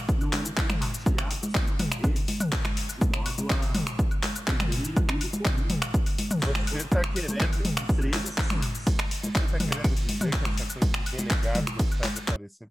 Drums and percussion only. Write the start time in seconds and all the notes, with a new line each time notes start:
0.09 kick, cabasa
0.21 cabasa, high woodblock
0.33 clap, open hi-hat, high conga
0.45 cabasa
0.57 kick, clap, cabasa, high woodblock
0.70 finger snap, mid tom, high conga, cabasa
0.82 open hi-hat, high woodblock
0.94 cabasa
1.06 kick, high conga, cabasa
1.18 finger snap, cabasa, high woodblock
1.31 open hi-hat
1.43 high conga, cabasa
1.55 kick, clap, cabasa, high woodblock
1.67 cabasa
1.79 mid tom, open hi-hat, high conga, high woodblock
1.92 finger snap, cabasa
2.04 kick, cabasa, high woodblock
2.16 open hi-hat, cabasa
2.28 open hi-hat, high conga
2.40 mid tom, cabasa, high woodblock
2.52 kick, clap, cabasa
2.65 finger snap, high conga, cabasa, high woodblock
2.77 open hi-hat
2.89 cabasa, high woodblock
3.01 kick, high conga, cabasa
3.14 finger snap, cabasa
3.26 open hi-hat, high woodblock
3.38 high conga, cabasa
3.50 kick, clap, cabasa, high woodblock
3.62 open hi-hat, cabasa
3.75 mid tom, open hi-hat, high conga, high woodblock
3.87 finger snap, cabasa
3.99 kick, cabasa
4.11 cabasa, high woodblock
4.23 clap, open hi-hat, high conga
4.36 cabasa, high woodblock
4.48 kick, clap, cabasa
4.60 finger snap, mid tom, high conga, cabasa, high woodblock
4.72 open hi-hat
4.84 cabasa
4.96 kick, high conga, cabasa, high woodblock
5.09 finger snap, cabasa
5.21 open hi-hat, high woodblock
5.33 high conga, cabasa
5.45 kick, clap, cabasa, high woodblock
5.58 cabasa
5.70 mid tom, open hi-hat, high conga
5.82 finger snap, cabasa, high woodblock
5.94 kick, cabasa
6.06 open hi-hat, cabasa, high woodblock
6.18 open hi-hat, high conga
6.31 mid tom, cabasa, high woodblock
6.43 kick, clap, cabasa
6.55 finger snap, high conga, cabasa
6.67 open hi-hat, high woodblock
6.80 cabasa
6.92 kick, high conga, cabasa, high woodblock
7.04 finger snap, cabasa
7.16 open hi-hat, high woodblock
7.28 high conga, cabasa
7.40 kick, clap, cabasa
7.53 open hi-hat, cabasa, high woodblock
7.65 mid tom, open hi-hat, high conga
7.77 finger snap, cabasa, high woodblock
7.89 kick, cabasa
8.01 cabasa, high woodblock
8.13 clap, open hi-hat, high conga
8.26 cabasa
8.38 kick, clap, cabasa, high woodblock
8.50 finger snap, mid tom, high conga, cabasa
8.62 open hi-hat, high woodblock
8.75 cabasa
8.87 kick, ride, high conga, cabasa
8.99 finger snap, cabasa, high woodblock
9.11 open hi-hat
9.23 high conga, cabasa
9.35 kick, clap, ride, cabasa, high woodblock
9.48 cabasa
9.60 mid tom, open hi-hat, high conga, high woodblock
9.72 finger snap, cabasa
9.84 kick, ride, cabasa, high woodblock
9.97 open hi-hat, cabasa
10.09 open hi-hat, high conga
10.21 mid tom, cabasa, high woodblock
10.33 kick, clap, ride, cabasa
10.45 finger snap, high conga, cabasa, high woodblock
10.57 open hi-hat
10.70 cabasa, high woodblock
10.82 kick, ride, high conga, cabasa
10.94 finger snap, cabasa
11.06 open hi-hat, high woodblock
11.18 high conga, cabasa
11.30 kick, clap, ride, cabasa, high woodblock
11.43 open hi-hat, cabasa
11.55 mid tom, open hi-hat, high conga, high woodblock
11.67 finger snap, cabasa
11.79 kick, ride, cabasa
11.92 cabasa, high woodblock
12.04 clap, open hi-hat, high conga
12.16 cabasa, high woodblock
12.28 kick, clap, ride, cabasa